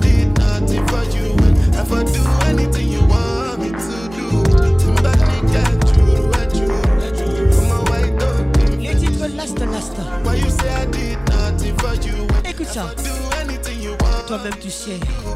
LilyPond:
<<
  \new Staff \with { instrumentName = "Ambient pad" } { \time 4/4 \key f \major \tempo 4 = 81 << { r1 | e'''1 | f'''2.~ f'''8 <e'' d'''>8~ | <e'' d'''>1~ |
<e'' d'''>1 | } \\ { r1 | <a' g''>1~ | <a' g''>2.~ <a' g''>8 <bes a''>8~ | <bes a''>1~ |
<bes a''>1 | } >> }
  \new Staff \with { instrumentName = "FM electric piano" } { \time 4/4 \key f \major <g bes d' e' a'>8. <g bes d' e' a'>4 <g bes d' e' a'>8. <g bes d' e' bes'>8. <g bes d' e' bes'>8. | <f a c' e' g'>8. <f a c' e' g'>4 <f a c' e' g'>8. <f a c' e' a'>8. <f a c' e' a'>8. | <f a c' e' g'>8. <f a c' e' g'>4 <f a c' e' g'>8. <f a c' e' a'>8. <g bes d' e' bes'>8. | <g bes d' e' a'>8. <g bes d' e' a'>4 <g bes d' e' a'>8. <g bes d' e' bes'>8. <g bes d' e' bes'>8. |
<g bes d' e' a'>8. <g bes d' e' a'>4 <g bes d' e' a'>8. <g bes d' e' bes'>8. <g bes d' e' bes'>8. | }
  \new Staff \with { instrumentName = "Fingered electric bass" } { \clef bass \time 4/4 \key f \major g,,4.~ g,,16 e,16 r8. c,4~ c,16 | f,,16 r4. a,,16 r16 f,,4 a,,8 c,16~ | c,4.~ c,16 a,,16 f,,8 c,16 r16 c,4 | c,16 r4. e,16 r16 c,4 e,8 g,,16~ |
g,,4.~ g,,16 e,16 c,8 g,,16 r16 g,,16 r16 g,,16 r16 | }
  \new DrumStaff \with { instrumentName = "Drums" } \drummode { \time 4/4 <hh bd tamb>16 hh16 <hh tamb>16 <hh tamb>16 <hc hh tamb>16 hh16 tamb16 <hh tamb>16 <hh bd tamb>16 hh16 <hh tamb>16 <hh tamb>16 <hc hh tamb>16 hh16 <hh tamb>16 <hh tamb>16 | <hh bd tamb>16 hh16 <hh tamb>16 <hh tamb>16 <hc hh tamb>16 hh16 tamb16 <hh tamb>16 <hh bd tamb>16 hh16 <hh tamb>16 <hh tamb>16 <hc hh>16 hh16 <hh tamb>16 <hh tamb>16 | <hh bd tamb>16 hh16 <hh tamb>16 <hh tamb>16 <hc hh tamb>16 hh16 tamb16 <hh tamb>16 <hh bd tamb>16 hh16 <hh tamb>16 <hh tamb>16 <hc hh tamb>16 hh16 <hh tamb>16 <hh tamb>16 | <hh bd tamb>16 hh16 <hh tamb>16 <hh tamb>16 <hc hh tamb>16 hh16 tamb16 <hh tamb>16 <hh bd tamb>16 hh16 <hh tamb>16 <hh tamb>16 <hc hh tamb>16 hh16 <hh tamb>16 <hh tamb>16 |
<hh bd tamb>16 hh16 <hh tamb>16 <hh tamb>16 <hc hh>16 hh16 <hh tamb>16 <hh tamb>16 <hh bd tamb>16 hh16 <hh tamb>16 <hh tamb>16 <hc hh>8 <hh bd>16 hh16 | }
>>